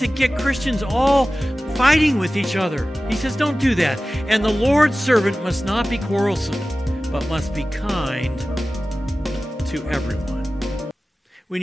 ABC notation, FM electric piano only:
X:1
M:4/4
L:1/16
Q:"Swing 16ths" 1/4=176
K:Ablyd
V:1 name="FM electric piano"
[B,DEc]3 [B,Ede]6- [B,Ede] [B,DEB] z4 z | [A,EGc]3 [A,EGf]8- [A,EGf]2 [A,EGc] [A,EGe]2 | [A,EGc]3 [A,EGf]8- [A,EGf]2 [A,EGc] [A,EGe]2 | [A,EGc]3 [A,EGf]8- [A,EGf]2 [A,EGc] [A,EGe]2 |
[A,EGc]3 [A,EGf]6- [A,EGf] [A,EGB] z4 z | [B,DEc]3 [B,Ede]8- [B,Ede]2 [B,DEc] [B,DEd]2 | [B,DEc]3 [B,Ede]8- [B,Ede]2 [B,DEc] [B,DEd]2 | [B,DEc]3 [B,Ede]8- [B,Ede]2 [B,DEc] [B,DEd]2 |]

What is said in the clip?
that get Christians all fighting with each other. He says, don't do that. And the Lord's servant must not be quarrelsome, but must be kind to everyone. When